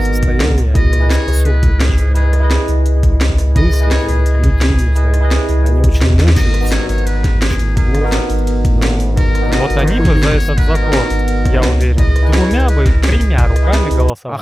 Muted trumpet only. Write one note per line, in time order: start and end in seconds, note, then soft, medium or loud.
0.00 0.58 A#4 loud
0.75 1.12 D#5 loud
1.10 1.47 C#5 loud
1.45 1.82 B4 medium
1.80 2.15 G#4 medium
2.15 2.48 G#4 medium
3.56 3.89 D#5 loud
3.91 4.07 C#5 loud
4.08 5.97 G#4 medium
6.37 6.69 D#5 loud
6.72 6.88 C#5 loud
6.89 7.08 C#5 loud
7.06 7.43 B4 medium
7.42 7.77 G#4 medium
7.77 8.10 G#4 medium
9.18 9.54 A#4 loud
9.53 9.87 D#5 loud
9.88 10.59 C#5 loud
10.58 10.76 B4 loud
10.75 11.80 A#4 loud
11.98 12.34 D#5 loud
12.33 12.67 C#5 loud
12.68 12.87 B4 medium
12.86 13.03 A#4 medium
13.03 13.36 G#4 medium
13.38 13.71 G#4 medium